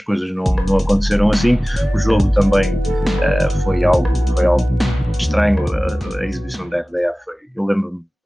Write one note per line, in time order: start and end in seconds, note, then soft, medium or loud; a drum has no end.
0.46 1.56 E1 loud
0.46 3.90 E4 medium
0.46 3.90 B4 medium
0.46 3.90 F#5 medium
0.46 kick loud
0.46 closed hi-hat medium
0.58 cross-stick medium
0.68 closed hi-hat medium
0.79 closed hi-hat medium
0.89 closed hi-hat medium
1.11 closed hi-hat medium
1.33 snare loud
1.33 closed hi-hat medium
1.54 1.78 D1 medium
1.66 closed hi-hat medium
1.76 2.52 G1 loud
1.76 2.10 D5 medium
1.76 closed hi-hat medium
2.10 cross-stick medium
2.20 kick loud
2.20 closed hi-hat medium
2.41 closed hi-hat medium
2.53 3.08 E1 medium
2.53 closed hi-hat medium
2.63 closed hi-hat medium
2.85 3.28 A4 medium
2.85 closed hi-hat medium
3.07 3.92 G1 medium
3.07 snare loud
3.07 closed hi-hat medium
3.18 cross-stick medium
3.40 closed hi-hat medium
3.50 closed hi-hat medium
3.93 5.04 B1 loud
3.93 7.38 B3 medium
3.93 7.38 F#4 medium
3.93 7.38 C#5 medium
3.93 kick loud
3.93 closed hi-hat medium
4.05 cross-stick medium
4.15 closed hi-hat medium
4.27 closed hi-hat medium
4.37 closed hi-hat medium
4.59 closed hi-hat medium
4.80 snare loud
4.80 closed hi-hat medium
5.02 5.25 A1 medium
5.14 closed hi-hat soft
5.24 5.99 D2 loud
5.24 closed hi-hat medium
5.57 cross-stick medium
5.67 kick loud
5.67 closed hi-hat medium
5.89 closed hi-hat medium
6.01 6.56 B1 medium
6.01 kick medium
6.01 snare soft
6.01 closed hi-hat medium
6.11 closed hi-hat medium
6.33 closed hi-hat medium
6.54 6.97 D2 medium
6.54 snare loud
6.54 closed hi-hat medium
6.66 cross-stick medium
6.88 closed hi-hat medium
6.98 closed hi-hat medium
7.20 7.40 B1 medium